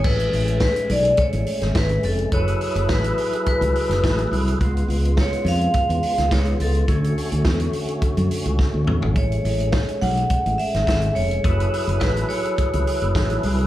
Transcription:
<<
  \new Staff \with { instrumentName = "Vibraphone" } { \time 4/4 \key fis \minor \tempo 4 = 105 b'4 b'8 d''8 cis''4 b'8 a'8 | cis''4 b'4 b'4. r8 | r4 cis''8 eis''8 eis''4 cis''8 a'8~ | a'4. r2 r8 |
cis''4. fis''4 e''8 e''8 cis''8~ | cis''4 b'8 cis''8 cis''4. r8 | }
  \new Staff \with { instrumentName = "Tonewheel organ" } { \time 4/4 \key fis \minor <gis a cis'>1 | <fis e' gis' a' b'>1 | <cis gis b eis'>1 | <d a cis' fis'>1 |
<gis a>1 | <fis e' gis' a' b'>1 | }
  \new Staff \with { instrumentName = "Fingered electric bass" } { \clef bass \time 4/4 \key fis \minor a,,8 a,,8. r16 b,,8 r16 a,,16 r16 gis,,16 gis,,8 eis,,8 | fis,,8 r16 fis,,16 a,,8 r8. cis,16 r16 fis,,16 a,,8 bis,,8 | cis,8 cis,8. r16 eis,8 r16 e,16 r16 cis,16 cis,8 cis,8 | d,8 r16 d,16 e,8 r8. fis,16 r16 cis,16 r16 d,16 e,16 gis,,16 |
a,,8 a,,8. r16 b,,8 r16 a,,16 r16 gis,,16 gis,,8 eis,,8 | fis,,8 r16 fis,,16 a,,8 r8. cis,16 r16 fis,,16 a,,8 bis,,8 | }
  \new DrumStaff \with { instrumentName = "Drums" } \drummode { \time 4/4 <cymc bd>16 hh16 hho16 hh16 <hh bd sn>16 hh16 hho16 hh16 <hh bd>16 hh16 hho16 <hh sn>16 <hh bd sn>16 hh16 hho16 hh16 | <hh bd>16 hh16 hho16 hh16 <hh bd sn>16 hh16 hho16 hh16 <hh bd>16 hh16 hho16 <hh sn>16 <hh bd sn>16 hh16 hho16 hh16 | <hh bd>16 hh16 hho16 hh16 <hh bd sn>16 hh16 hho16 hh16 <hh bd>16 hh16 hho16 <hh sn>16 <hh bd sn>16 hh16 hho16 hh16 | <hh bd>16 hh16 hho16 hh16 <hh bd sn>16 hh16 hho16 hh16 <hh bd>16 hh16 hho16 hh16 <bd sn>8 toml16 tomfh16 |
<hh bd>16 hh16 hho16 hh16 <hh bd sn>16 hh16 hho16 hh16 <hh bd>16 hh16 hho16 <hh sn>16 <hh bd sn>16 hh16 hho16 hh16 | <hh bd>16 hh16 hho16 hh16 <hh bd sn>16 hh16 hho16 hh16 <hh bd>16 hh16 hho16 hh16 <hh bd sn>16 hh16 hho16 hh16 | }
>>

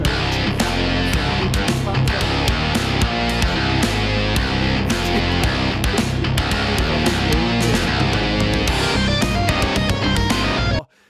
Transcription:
<<
  \new Staff \with { instrumentName = "Lead electric guitar" } { \time 4/4 \key c \phrygian \tempo 4 = 111 r1 | r1 | r1 | r1 |
r16 bes'16 c''16 d''16 ees''16 f''16 ees''16 des''16 ees''16 des''16 c''16 bes'16 c''16 ees''16 f''16 des''16 | }
  \new Staff \with { instrumentName = "Analog synth pad" } { \time 4/4 \key c \phrygian r1 | r1 | r1 | r1 |
<c g c' ees'>1 | }
  \new Staff \with { instrumentName = "Distorted electric guitar" } { \clef bass \time 4/4 \key c \phrygian c,8. c,16 f,4 c,8 c,16 g,16 c,8 c,16 c,16 | des,8 ees,8 c,8 bes,8. f,16 c,8 aes,4 | c,8. c,16 f,4 c,8 c,16 g,16 c,8 c,16 c,16 | des,8 ees,8 c,8 bes,8. f,16 c,8 aes,4 |
<c, g, c>8 <c, g,>8 <c, g,>8 <c, g, c>8 <c, g,>8 <c, g,>8 <c, g, c>8 <c, g,>8 | }
  \new Staff \with { instrumentName = "Distorted electric guitar" } { \clef bass \time 4/4 \key c \phrygian c,8. c,16 f,4 c,8 c,16 g,16 c,8 c,16 c,16 | des,8 ees,8 c,8 bes,8. f,16 c,8 aes,4 | c,8. c,16 f,4 c,8 c,16 g,16 c,8 c,16 c,16 | des,8 ees,8 c,8 bes,8. f,16 c,8 aes,4 |
<c, g, c>8 <c, g,>8 <c, g,>8 <c, g, c>8 <c, g,>8 <c, g,>8 <c, g, c>8 <c, g,>8 | }
  \new Staff \with { instrumentName = "Picked electric bass" } { \clef bass \time 4/4 \key c \phrygian c,,8. c,,16 f,,4 c,,8 c,,16 g,,16 c,,8 c,,16 c,,16 | des,,8 ees,,8 c,,8 bes,,8. f,,16 c,,8 aes,,4 | c,,8. c,,16 f,,4 c,,8 c,,16 g,,16 c,,8 c,,16 c,,16 | des,,8 ees,,8 c,,8 bes,,8. f,,16 c,,8 aes,,4 |
c,,8 c,,8 bes,,8 c,,8 c,,8 c,,8 g,,8 bes,,8 | }
  \new DrumStaff \with { instrumentName = "Drums" } \drummode { \time 4/4 <cymc bd>4 <cymc sn>4 <cymc bd>8. bd16 <cymc sn>8. bd16 | <cymc bd>8 bd8 <cymc sn>8 bd8 cymc16 bd8. <cymc sn>4 | <cymc bd>4 <cymc sn>4 <cymc bd>8. bd16 <cymc sn>8. bd16 | <cymc bd>8 bd8 <cymc sn>8 bd8 sn16 sn8 tommh16 toml8 tomfh16 tomfh16 |
<cymc bd>4 <cymc sn>8 bd16 bd16 <cymc bd>16 bd8 bd16 <cymc sn>4 | }
>>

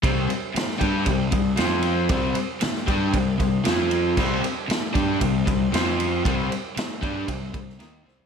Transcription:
<<
  \new Staff \with { instrumentName = "Overdriven electric guitar" } { \clef bass \time 4/4 \key f \major \tempo 4 = 116 <c g c'>8 r4 <g d' g'>8 <c g>8 <c g>8 <f c' f'>4 | <c g c'>8 r4 <g d' g'>8 <c g>8 <c g>8 <f c' f'>4 | <c g c'>8 r4 <g d' g'>8 <c g>8 <c g>8 <f c' f'>4 | <c g c'>8 r4 <g d' g'>8 <c g>8 <c g>8 <ees bes ees'>8 <c g c'>8 | }
  \new Staff \with { instrumentName = "Picked electric bass" } { \clef bass \time 4/4 \key f \major c,8 r4 g,8 c,8 c,8 f,4 | c,8 r4 g,8 c,8 c,8 f,4 | c,8 r4 g,8 c,8 c,8 f,4 | c,8 r4 g,8 c,8 c,8 ees,8 c,8 | }
  \new DrumStaff \with { instrumentName = "Drums" } \drummode { \time 4/4 <bd cymr>8 cymr8 <cymr sn>16 sn16 <bd cymr>8 <bd cymr>8 <bd cymr>8 <cymr sn>8 cymr8 | <bd cymr>8 cymr8 <cymr sn>16 sn16 <bd cymr>8 <bd cymr>8 <bd cymr>8 <cymr sn>8 cymr8 | <cymc bd>8 cymr8 <cymr sn>8 <bd cymr>8 <bd cymr>8 <bd cymr>8 <cymr sn>8 cymr8 | <bd cymr>8 cymr8 <cymr sn>8 <bd cymr>8 <bd cymr>8 <bd cymr>16 sn16 <cymr sn>8 sn16 tomfh16 | }
>>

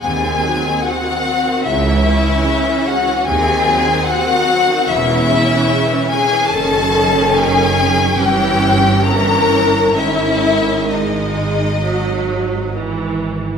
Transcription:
<<
  \new Staff \with { instrumentName = "Violin section" } { \time 4/4 \key gis \phrygian \tempo 4 = 72 gis''4 fis''4 e''4. fis''8 | gis''4 fis''4 e''4. gis''8 | a''4 gis''4 g''4 bes''4 | e''4 dis''2 r4 | }
  \new Staff \with { instrumentName = "Violin section" } { \time 4/4 \key gis \phrygian gis'4 fis'4 e'4. fis'8 | gis'4 fis'4 e'4. gis'8 | a'4 gis'4 g'4 bes'4 | e'4 dis'2 r4 | }
  \new Staff \with { instrumentName = "Viola section" } { \clef bass \time 4/4 \key gis \phrygian << { bis2 cis'2 | bis2 cis'2 | cis'2 des'4 des'4 | cis'4 gis4 fis4 e4 | } \\ { bis,16 dis16 fis16 dis16 bis,16 dis16 fis16 dis16 cis16 e16 cis16 e16 cis16 e16 cis16 e16 | bis,16 dis16 fis16 dis16 bis,16 dis16 fis16 dis16 cis16 e16 cis16 e16 cis16 e16 cis16 e16 | dis2 e4 e4 | dis4 r2. | } >> }
  \new Staff \with { instrumentName = "Cello section" } { \clef bass \time 4/4 \key gis \phrygian dis,4 r4 cis,4 r4 | dis,4 r4 e,4 r4 | fis,2 g,2 | gis,2.~ gis,8. r16 | }
  \new Staff \with { instrumentName = "Double bass section" } { \clef bass \time 4/4 \key gis \phrygian dis,4 r4 cis,4 r4 | dis,4 r4 e,,4 r4 | fis,,2 g,,2 | gis,,2.~ gis,,8. r16 | }
>>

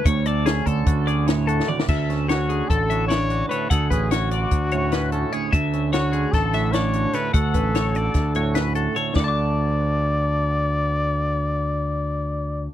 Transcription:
<<
  \new Staff \with { instrumentName = "Clean electric guitar" } { \time 9/8 \key d \lydian \tempo 4. = 99 cis''8 d''8 gis'8 a'4 d''8 cis''8 a'8 d''8 | e''4 cis''8 gis'8 a'8 e''8 d'4 cis''8 | fis''8 b'8 cis''8 d''4 cis''8 b'8 a'8 cis''8 | e''4 cis''8 gis'8 a'8 e''8 d'4 cis''8 |
fis''8 b'8 cis''8 d''4 cis''8 b'8 a'8 cis''8 | <d'' fis'' a'' d'''>1~ <d'' fis'' a'' d'''>8~ | <d'' fis'' a'' d'''>1~ <d'' fis'' a'' d'''>8 | }
  \new Staff \with { instrumentName = "Trumpet" } { \time 9/8 \key d \lydian r1 r8 | r4 fis'4 a'4 cis''4 b'8 | a'8 gis'8 fis'2. r8 | r4 fis'4 a'4 cis''4 b'8 |
a'2.~ a'8 r4 | d''1~ d''8~ | d''1~ d''8 | }
  \new Staff \with { instrumentName = "Clean electric guitar" } { \time 9/8 \key d \lydian << { r8 a'8 cis'4 fis'8 gis'4 fis'4 | a'8 cis'8 cis'8 cis'4 fis'8 cis'8 fis'8 a'8 | gis'8 cis'8 cis'8 r4 cis'8 cis'8 cis'8 gis'8 | a'8 cis'8 cis'8 cis'4 fis'8 cis'8 fis'8 a'8 |
fis'8 cis'8 fis'4. fis'8 cis'8 fis'8 a'8 | <d fis'>1~ <d fis'>8~ | <d fis'>1~ <d fis'>8 | } \\ { <d, d>4. d4. a,4 d,8 | d,4. d4 a,4. d,8 | d,4. d4 a,4. d,8 | d,4. d4 a,4. d,8 |
d,4. d4 a,4. d,8 | d,1~ d,8~ | d,1~ d,8 | } >> }
  \new Staff \with { instrumentName = "Fingered electric bass" } { \clef bass \time 9/8 \key d \lydian d,4. d,8 d,2 r8 | d,2 a,,2 r8 | d,8 a,,4. d,2 r8 | d,2 a,,2 r8 |
d,8 a,,4. d,2 r8 | d,1~ d,8~ | d,1~ d,8 | }
  \new DrumStaff \with { instrumentName = "Drums" } \drummode { \time 9/8 <hh bd>8 hh8 <hh sn>8 <hh bd>8 <hh bd>8 hh8 <hh sn>8 hh16 sn16 toml16 sn16 | <cymc bd>8 <hh sn>8 <hh sn>8 hh8 <hh bd>8 hh8 <hh sn>8 hh8 hh8 | <hh bd>8 <hh bd>8 <hh sn>8 hh8 <hh bd>8 hh8 <hh sn>8 hh8 hh8 | <hh bd>8 hh8 <hh sn>8 hh8 <hh bd sn>8 <hh sn>8 <hh sn>8 hh8 <hh sn>8 |
<hh bd>8 <hh bd>8 <hh sn>8 hh8 <hh bd sn>8 hh8 <hh sn>8 hh8 hh8 | <bd sn>4 r4 r4 r4. | r4 r4 r4 r4. | }
>>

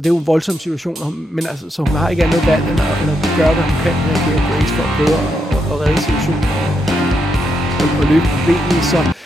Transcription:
<<
  \new Staff \with { instrumentName = "Distorted electric guitar" } { \clef bass \time 4/4 \key f \lydian \tempo 4 = 132 r1 | <g, d>8 r16 <g, d>16 r16 <d a>16 <g, d>16 <g, d>16 <g, d g>8 <g, d>8 <f c' f'>8 <g, d g>8 | <f, c f>4~ <f, c f>16 <g, d>16 <g, d g>8 <bes, f bes>8 <c g c'>8 <g, d>8 r8 | <g, d>8 r16 <g, d>16 r16 <d a>16 <g, d>16 <g, d>16 <g, d g>8 <g, d>8 <f c' f'>8 <g, d g>8 |
<f, c f>4~ <f, c f>16 <g, d>16 <f, c f>8 <g, d>16 <f, c>16 <g, d g>8 <c g>16 <d a>16 <cis aes>16 <f c'>16 | }
  \new Staff \with { instrumentName = "Overdriven electric guitar" } { \clef bass \time 4/4 \key f \lydian r1 | <g, d>8 r16 <g, d>16 r16 <d a>16 <g, d>16 <g, d>16 <g, d g>8 <g, d>8 <f c' f'>8 <g, d g>8 | <f, c f>4~ <f, c f>16 <g, d>16 <g, d g>8 <bes, f bes>8 <c g c'>8 <g, d>8 r8 | <g, d>8 r16 <g, d>16 r16 <d a>16 <g, d>16 <g, d>16 <g, d g>8 <g, d>8 <f c' f'>8 <g, d g>8 |
<f, c f>4~ <f, c f>16 <g, d>16 <f, c f>8 <g, d>16 <f, c>16 <g, d g>8 <c g>16 <d a>16 <cis aes>16 <f c'>16 | }
  \new Staff \with { instrumentName = "Picked electric bass" } { \clef bass \time 4/4 \key f \lydian r1 | g,,8 r16 g,,16 r16 d,16 g,,16 g,,16 g,,8 g,,8 f,8 g,,8 | f,,4~ f,,16 g,,16 g,,8 bes,,8 c,8 g,,8 r8 | g,,8 r16 g,,16 r16 d,16 g,,16 g,,16 g,,8 g,,8 f,8 g,,8 |
f,,4~ f,,16 g,,16 f,,8 g,,16 f,,16 g,,8 c,16 d,16 cis,16 f,16 | }
  \new DrumStaff \with { instrumentName = "Drums" } \drummode { \time 4/4 hh4 hh4 hh4 hh4 | <hho bd>8. bd16 <hho sn>16 bd8. <hho bd>4 <hho sn>8 bd8 | <hho bd>4 <hho sn>8 bd16 sn16 <hho bd>4 <hho sn>4 | <hho bd>8. bd16 <hho sn>16 bd8. <hho bd>4 <hho sn>8 bd8 |
<hho bd>8. sn16 <hho sn>8 bd8 <hho bd>4 <hho sn>8 sn16 tomfh16 | }
>>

